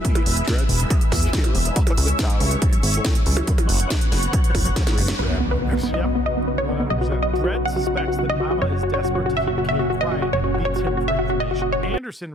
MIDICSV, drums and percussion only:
0, 0, Header, 1, 3, 480
1, 0, Start_track
1, 0, Key_signature, 5, "major"
1, 0, Tempo, 428571
1, 53, Time_signature, 4, 2, 24, 8
1, 13416, End_track
2, 0, Start_track
2, 0, Title_t, "Percussion blips"
2, 172, Note_on_c, 9, 63, 64
2, 284, Note_off_c, 9, 63, 0
2, 1255, Note_on_c, 9, 63, 69
2, 1367, Note_off_c, 9, 63, 0
2, 1613, Note_on_c, 9, 63, 64
2, 1725, Note_off_c, 9, 63, 0
2, 2092, Note_on_c, 9, 63, 60
2, 2204, Note_off_c, 9, 63, 0
2, 3770, Note_on_c, 9, 63, 79
2, 3882, Note_off_c, 9, 63, 0
2, 4012, Note_on_c, 9, 63, 60
2, 4124, Note_off_c, 9, 63, 0
2, 5093, Note_on_c, 9, 63, 66
2, 5205, Note_off_c, 9, 63, 0
2, 5453, Note_on_c, 9, 63, 58
2, 5565, Note_off_c, 9, 63, 0
2, 13416, End_track
3, 0, Start_track
3, 0, Title_t, "Drums"
3, 52, Note_on_c, 9, 36, 107
3, 53, Note_on_c, 9, 42, 78
3, 164, Note_off_c, 9, 36, 0
3, 165, Note_off_c, 9, 42, 0
3, 172, Note_on_c, 9, 42, 51
3, 284, Note_off_c, 9, 42, 0
3, 292, Note_on_c, 9, 46, 104
3, 404, Note_off_c, 9, 46, 0
3, 412, Note_on_c, 9, 42, 51
3, 524, Note_off_c, 9, 42, 0
3, 532, Note_on_c, 9, 38, 114
3, 532, Note_on_c, 9, 42, 78
3, 533, Note_on_c, 9, 36, 113
3, 644, Note_off_c, 9, 38, 0
3, 644, Note_off_c, 9, 42, 0
3, 645, Note_off_c, 9, 36, 0
3, 654, Note_on_c, 9, 42, 50
3, 766, Note_off_c, 9, 42, 0
3, 774, Note_on_c, 9, 46, 93
3, 886, Note_off_c, 9, 46, 0
3, 893, Note_on_c, 9, 42, 54
3, 1005, Note_off_c, 9, 42, 0
3, 1012, Note_on_c, 9, 36, 120
3, 1013, Note_on_c, 9, 42, 79
3, 1124, Note_off_c, 9, 36, 0
3, 1125, Note_off_c, 9, 42, 0
3, 1133, Note_on_c, 9, 42, 50
3, 1245, Note_off_c, 9, 42, 0
3, 1253, Note_on_c, 9, 36, 59
3, 1255, Note_on_c, 9, 46, 111
3, 1365, Note_off_c, 9, 36, 0
3, 1367, Note_off_c, 9, 46, 0
3, 1374, Note_on_c, 9, 42, 52
3, 1486, Note_off_c, 9, 42, 0
3, 1492, Note_on_c, 9, 38, 112
3, 1492, Note_on_c, 9, 42, 78
3, 1493, Note_on_c, 9, 36, 121
3, 1604, Note_off_c, 9, 38, 0
3, 1604, Note_off_c, 9, 42, 0
3, 1605, Note_off_c, 9, 36, 0
3, 1613, Note_on_c, 9, 42, 61
3, 1725, Note_off_c, 9, 42, 0
3, 1732, Note_on_c, 9, 46, 90
3, 1844, Note_off_c, 9, 46, 0
3, 1852, Note_on_c, 9, 42, 53
3, 1964, Note_off_c, 9, 42, 0
3, 1971, Note_on_c, 9, 42, 82
3, 1973, Note_on_c, 9, 36, 106
3, 2083, Note_off_c, 9, 42, 0
3, 2085, Note_off_c, 9, 36, 0
3, 2092, Note_on_c, 9, 42, 54
3, 2204, Note_off_c, 9, 42, 0
3, 2211, Note_on_c, 9, 46, 106
3, 2323, Note_off_c, 9, 46, 0
3, 2331, Note_on_c, 9, 42, 52
3, 2443, Note_off_c, 9, 42, 0
3, 2452, Note_on_c, 9, 36, 115
3, 2452, Note_on_c, 9, 38, 116
3, 2452, Note_on_c, 9, 42, 82
3, 2564, Note_off_c, 9, 36, 0
3, 2564, Note_off_c, 9, 38, 0
3, 2564, Note_off_c, 9, 42, 0
3, 2573, Note_on_c, 9, 42, 53
3, 2685, Note_off_c, 9, 42, 0
3, 2692, Note_on_c, 9, 46, 94
3, 2804, Note_off_c, 9, 46, 0
3, 2813, Note_on_c, 9, 42, 53
3, 2925, Note_off_c, 9, 42, 0
3, 2932, Note_on_c, 9, 36, 115
3, 2933, Note_on_c, 9, 42, 79
3, 3044, Note_off_c, 9, 36, 0
3, 3045, Note_off_c, 9, 42, 0
3, 3053, Note_on_c, 9, 42, 51
3, 3165, Note_off_c, 9, 42, 0
3, 3173, Note_on_c, 9, 46, 108
3, 3285, Note_off_c, 9, 46, 0
3, 3292, Note_on_c, 9, 42, 52
3, 3404, Note_off_c, 9, 42, 0
3, 3411, Note_on_c, 9, 38, 119
3, 3411, Note_on_c, 9, 42, 85
3, 3412, Note_on_c, 9, 36, 118
3, 3523, Note_off_c, 9, 38, 0
3, 3523, Note_off_c, 9, 42, 0
3, 3524, Note_off_c, 9, 36, 0
3, 3530, Note_on_c, 9, 42, 63
3, 3642, Note_off_c, 9, 42, 0
3, 3650, Note_on_c, 9, 46, 82
3, 3762, Note_off_c, 9, 46, 0
3, 3770, Note_on_c, 9, 42, 55
3, 3882, Note_off_c, 9, 42, 0
3, 3891, Note_on_c, 9, 42, 86
3, 3892, Note_on_c, 9, 36, 110
3, 4003, Note_off_c, 9, 42, 0
3, 4004, Note_off_c, 9, 36, 0
3, 4012, Note_on_c, 9, 42, 54
3, 4124, Note_off_c, 9, 42, 0
3, 4131, Note_on_c, 9, 46, 107
3, 4243, Note_off_c, 9, 46, 0
3, 4252, Note_on_c, 9, 42, 55
3, 4364, Note_off_c, 9, 42, 0
3, 4372, Note_on_c, 9, 36, 115
3, 4373, Note_on_c, 9, 38, 117
3, 4373, Note_on_c, 9, 42, 84
3, 4484, Note_off_c, 9, 36, 0
3, 4485, Note_off_c, 9, 38, 0
3, 4485, Note_off_c, 9, 42, 0
3, 4494, Note_on_c, 9, 42, 58
3, 4606, Note_off_c, 9, 42, 0
3, 4614, Note_on_c, 9, 38, 41
3, 4614, Note_on_c, 9, 46, 93
3, 4726, Note_off_c, 9, 38, 0
3, 4726, Note_off_c, 9, 46, 0
3, 4733, Note_on_c, 9, 42, 56
3, 4845, Note_off_c, 9, 42, 0
3, 4852, Note_on_c, 9, 36, 124
3, 4853, Note_on_c, 9, 42, 81
3, 4964, Note_off_c, 9, 36, 0
3, 4965, Note_off_c, 9, 42, 0
3, 4973, Note_on_c, 9, 42, 53
3, 5085, Note_off_c, 9, 42, 0
3, 5093, Note_on_c, 9, 36, 58
3, 5093, Note_on_c, 9, 46, 106
3, 5205, Note_off_c, 9, 36, 0
3, 5205, Note_off_c, 9, 46, 0
3, 5213, Note_on_c, 9, 42, 55
3, 5325, Note_off_c, 9, 42, 0
3, 5333, Note_on_c, 9, 36, 120
3, 5334, Note_on_c, 9, 38, 62
3, 5334, Note_on_c, 9, 42, 85
3, 5445, Note_off_c, 9, 36, 0
3, 5446, Note_off_c, 9, 38, 0
3, 5446, Note_off_c, 9, 42, 0
3, 5453, Note_on_c, 9, 38, 62
3, 5453, Note_on_c, 9, 42, 64
3, 5565, Note_off_c, 9, 38, 0
3, 5565, Note_off_c, 9, 42, 0
3, 5573, Note_on_c, 9, 46, 88
3, 5685, Note_off_c, 9, 46, 0
3, 5693, Note_on_c, 9, 38, 81
3, 5693, Note_on_c, 9, 42, 55
3, 5805, Note_off_c, 9, 38, 0
3, 5805, Note_off_c, 9, 42, 0
3, 13416, End_track
0, 0, End_of_file